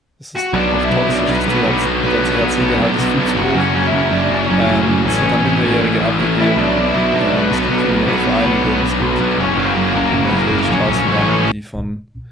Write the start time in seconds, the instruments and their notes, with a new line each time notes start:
0.36 overdriven electric guitar F#4 F#5
0.53 picked electric bass B1, distorted electric guitar B2 F#3 B3 D4 F#4, overdriven electric guitar D4 D5
0.72 distorted electric guitar B2 F#3 B3 D4 F#4
0.84 overdriven electric guitar E4 E5
0.91 picked electric bass B1, distorted electric guitar B2 F#3 B3 D4 F#4
1.09 picked electric bass B1, distorted electric guitar B2 F#3 B3 D4 F#4, overdriven electric guitar D4 D5
1.28 picked electric bass B1, distorted electric guitar B2 F#3 B3 D4 F#4, overdriven electric guitar B4
1.33 overdriven electric guitar B3
1.47 picked electric bass B1, distorted electric guitar B2 F#3 B3 D4 F#4
1.66 picked electric bass B1, distorted electric guitar B2 F#3 B3 D4 F#4
1.85 distorted electric guitar B2 F#3 B3 D4 F#4
2.03 picked electric bass B1, distorted electric guitar B2 F#3 B3 D4 F#4, overdriven electric guitar B3 B4
2.23 distorted electric guitar B2 F#3 B3 D4 F#4
2.41 picked electric bass B1, distorted electric guitar B2 F#3 B3 D4 F#4
2.60 picked electric bass B1, distorted electric guitar B2 F#3 B3 D4 F#4
2.79 picked electric bass B1, distorted electric guitar B2 F#3 B3 D4 F#4
2.98 picked electric bass B1, distorted electric guitar B2 F#3 B3 D4 F#4
3.17 picked electric bass B1, distorted electric guitar B2 F#3 B3 D4 F#4
3.35 picked electric bass F#1, distorted electric guitar F#2 C#3 F#3 A#3 C#4 F#4, overdriven electric guitar F#4 F#5
3.55 picked electric bass F#1, distorted electric guitar F#2 C#3 F#3 A#3 C#4 F#4, overdriven electric guitar C#4
3.59 overdriven electric guitar C#5
3.74 distorted electric guitar F#2 C#3 F#3 A#3 C#4 F#4
3.86 overdriven electric guitar E4 E5
3.92 picked electric bass F#1, distorted electric guitar F#2 C#3 F#3 A#3 C#4 F#4
4.11 picked electric bass F#1, distorted electric guitar F#2 C#3 F#3 A#3 C#4 F#4, overdriven electric guitar D4 D5
4.30 picked electric bass F#1, distorted electric guitar F#2 C#3 F#3 A#3 C#4 F#4, overdriven electric guitar C#4 C#5
4.48 picked electric bass F#1, distorted electric guitar F#2 C#3 F#3 A#3 C#4 F#4
4.67 picked electric bass F#1, distorted electric guitar F#2 C#3 F#3 A#3 C#4 F#4
4.87 distorted electric guitar F#2 C#3 F#3 A#3 C#4 F#4
5.05 picked electric bass A1, distorted electric guitar A2 E3 A3 C#4 E4, overdriven electric guitar C#4 C#5
5.25 distorted electric guitar A2 E3 A3 C#4 E4
5.44 picked electric bass A1, distorted electric guitar A2 E3 A3 C#4 E4
5.63 picked electric bass A1, distorted electric guitar A2 E3 A3 C#4 E4
5.81 picked electric bass A1, distorted electric guitar A2 E3 A3 C#4 E4
6.00 picked electric bass A1, distorted electric guitar A2 E3 A3 C#4 E4
6.18 picked electric bass A1, distorted electric guitar A2 E3 A3 C#4 E4
6.38 distorted electric guitar A2 E3 A3 C#4 E4, overdriven electric guitar E4 E5
6.56 picked electric bass B1, distorted electric guitar B2 F#3 B3 D4 F#4, overdriven electric guitar D4 D5
6.75 distorted electric guitar B2 F#3 B3 D4 F#4
6.86 overdriven electric guitar E4 E5
6.94 picked electric bass B1, distorted electric guitar B2 F#3 B3 D4 F#4
7.12 picked electric bass B1, distorted electric guitar B2 F#3 B3 D4 F#4, overdriven electric guitar D4
7.18 overdriven electric guitar D5
7.32 picked electric bass B1, distorted electric guitar B2 F#3 B3 D4 F#4, overdriven electric guitar B3
7.38 overdriven electric guitar B4
7.50 picked electric bass B1, distorted electric guitar B2 F#3 B3 D4 F#4
7.69 picked electric bass B1, distorted electric guitar B2 F#3 B3 D4 F#4
7.88 distorted electric guitar B2 F#3 B3 D4 F#4
8.06 picked electric bass B1, distorted electric guitar B2 F#3 B3 D4 F#4, overdriven electric guitar B3
8.11 overdriven electric guitar B4
8.25 distorted electric guitar B2 F#3 B3 D4 F#4
8.44 picked electric bass B1, distorted electric guitar B2 F#3 B3 D4 F#4
8.63 picked electric bass B1, distorted electric guitar B2 F#3 B3 D4 F#4
8.81 picked electric bass B1, distorted electric guitar B2 F#3 B3 D4 F#4
9.01 picked electric bass B1, distorted electric guitar B2 F#3 B3 D4 F#4
9.18 picked electric bass B1, distorted electric guitar B2 F#3 B3 D4 F#4
9.37 picked electric bass F#1, distorted electric guitar F#2 C#3 F#3 A#3 C#4 F#4, overdriven electric guitar C#4 C#5
9.56 picked electric bass F#1, distorted electric guitar F#2 C#3 F#3 A#3 C#4 F#4, overdriven electric guitar A#3 A#4
9.75 distorted electric guitar F#2 C#3 F#3 A#3 C#4 F#4
9.93 picked electric bass F#1, distorted electric guitar F#2 C#3 F#3 A#3 C#4 F#4, overdriven electric guitar A#3
9.97 overdriven electric guitar A#4
10.13 picked electric bass F#1, distorted electric guitar F#2 C#3 F#3 A#3 C#4 F#4
10.26 overdriven electric guitar B3 B4
10.31 picked electric bass F#1, distorted electric guitar F#2 C#3 F#3 A#3 C#4 F#4, overdriven electric guitar A#3 A#4
10.50 picked electric bass F#1, distorted electric guitar F#2 C#3 F#3 A#3 C#4 F#4
10.61 overdriven electric guitar A#3 A#4
10.69 picked electric bass A#1, distorted electric guitar F#2 C#3 F#3 A#3 C#4 F#4, overdriven electric guitar C#4 C#5
10.88 distorted electric guitar F#2 C#3 F#3 A#3 C#4 F#4
11.07 picked electric bass A1, distorted electric guitar A2 E3 A3 C#4 E4, overdriven electric guitar C#5
11.11 overdriven electric guitar C#4
11.24 distorted electric guitar A2 E3 A3 C#4 E4
11.44 picked electric bass A1, distorted electric guitar A2 E3 A3 C#4 E4